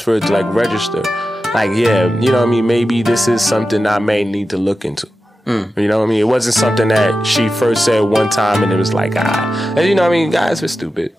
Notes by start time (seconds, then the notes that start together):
0.21 F3 F4
0.64 G4
1.04 D5
1.44 C5
1.85 A2 A4
2.26 G4
3.05 G3 F4
3.34 F#4
3.46 D4
3.51 G4
6.56 A2 A4
6.96 G4
7.35 D4
7.76 F4
8.15 G4
8.54 A2 A4
9.15 G3 A3
9.20 C4
9.25 D4 F4 G4
9.34 A4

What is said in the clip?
for it to like register. Like, yeah, you know I mean, maybe this is something I may need to look into. You know what I mean? It wasn't something that she first said one time and it was like, ah. And you know what I mean? Guys, we're stupid.